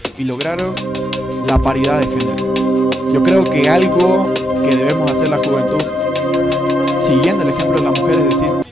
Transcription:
<<
  \new Staff \with { instrumentName = "Synth texture" } { \time 4/4 \key c \phrygian \tempo 4 = 167 c''1~ | c''1~ | c''1~ | c''1~ |
c''1~ | c''1 | }
  \new Staff \with { instrumentName = "Analog synth pad" } { \time 4/4 \key c \phrygian << { ees''1~ | ees''1~ | ees''1~ | ees''1~ |
ees''1~ | ees''1 | } \\ { <c' g'>1~ | <c' g'>1~ | <c' g'>1~ | <c' g'>1 |
<des' f'>1~ | <des' f'>1 | } >> }
  \new DrumStaff \with { instrumentName = "Drums" } \drummode { \time 4/4 <hh bd>4 hh8 hh8 hh8 hh8 hh4 | <hh bd>4 hh8 <hh bd>8 hh8 hh8 hh4 | <hh bd>4 hh8 hh8 hh8 hh8 hh4 | <hh bd>4 hh8 <hh bd>8 hh8 hh8 hh4 |
<hh bd>4 hh8 hh8 hh8 hh8 hh4 | <hh bd>4 hh8 <hh bd>8 hh8 hh8 hh4 | }
>>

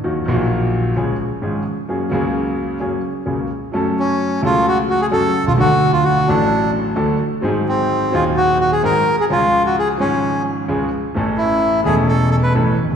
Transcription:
<<
  \new Staff \with { instrumentName = "Bandoneon" } { \time 4/4 \key fis \major \tempo 4 = 130 r1 | r1 | \key cis \phrygian r8 cis'4 eis'8 fis'8 fis'16 gis'16 a'8. eis'16 | fis'8. eis'16 fis'8 d'4 r4. |
r8 bis4 eis'8 fis'8 fis'16 gis'16 ais'8. gis'16 | eis'8. fis'16 gis'8 cis'4 r4. | r8 e'4 gis'8 a'8 a'16 b'8 r8. | }
  \new Staff \with { instrumentName = "Grand piano" } { \clef bass \time 4/4 \key fis \major <dis, dis fis ais fis'>8 <ais,, ais, dis fis ais fis'>4. <cis, cis eis gis cis' gis'>8 r8 <gis,, gis, eis gis cis' gis'>8 r8 | <fis, fis ais cis' gis'>8 <cis, cis fis ais cis' gis'>4. <fis, fis ais cis' gis'>8 r8 <cis, cis fis ais cis' gis'>8 r8 | \key cis \phrygian <fis, fis a cis' a'>4. <cis, cis fis a cis' a'>4. <fis, fis a cis' a'>8 r32 b,,32 bis,,32 cis,32 | <d, d fis a d' a'>4. <a,, a, fis a d' a'>4. <d, d fis a d' a'>8 r8 |
<gis,, gis, fis bis dis' gis'>4. <dis,, dis, fis bis dis' gis'>4. <gis,, gis, fis bis dis' gis'>8 r8 | <cis, cis eis gis cis' gis'>4. <gis,, gis, eis gis cis' gis'>4. <cis, cis eis gis cis' gis'>8 r8 | <a,, a, e a cis' a'>4. <e,, e, e a cis' a'>4. <a,, a, e a cis' a'>8 r32 eis,,32 fis,,32 r32 | }
>>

